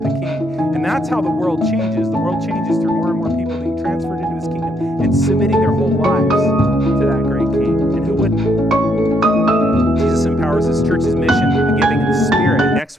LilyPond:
<<
  \new Staff \with { instrumentName = "Felt piano" } { \time 3/4 \key fis \dorian \tempo 4 = 114 \tuplet 3/2 { e''8 dis''8 e'8 gis''8 fis''8 gis''8 e'8 gis''8 e'8 } | \tuplet 3/2 { e''8 cis''8 e'8 a''8 gis''8 a''8 e'8 a''8 e'8 } | \tuplet 3/2 { e''8 b'8 e'8 gis''8 fis''8 gis''8 e'8 gis''8 e'8 } | r4 <a' a''>4 <cis'' cis'''>8 <dis'' dis'''>8~ |
<dis'' dis'''>2~ <dis'' dis'''>8 r8 | r4 <cis'' cis'''>4 <dis'' dis'''>8 <e'' e'''>8~ | <e'' e'''>2~ <e'' e'''>8 r8 | <fis'' fis'''>4 <gis'' gis'''>4 <a'' a'''>8 <fis'' fis'''>8 | }
  \new Staff \with { instrumentName = "Felt piano" } { \time 3/4 \key fis \dorian cis4 <e dis'>4 <e dis'>4 | a,4 <e cis'>4 <e cis'>4 | e,4 <e b>4 <e b>4 | <fis,, fis,>16 cis16 gis'16 a8 cis16 gis'16 a16 fis16 cis16 gis'16 a16 |
<cis, cis>16 cis'16 e'16 gis'8 cis'16 e'16 gis'16 e16 cis'16 e'16 gis'16 | <a,, a,>16 e16 a'16 cis'8 e16 a'16 cis'16 a16 e16 a'16 cis'16 | <e,, e,>16 e16 gis'16 b8 e16 gis'16 b16 b,16 e16 gis'16 b16 | <fis,, fis,>16 cis16 gis'16 a8 cis16 gis'16 a16 fis16 cis16 gis'16 a16 | }
>>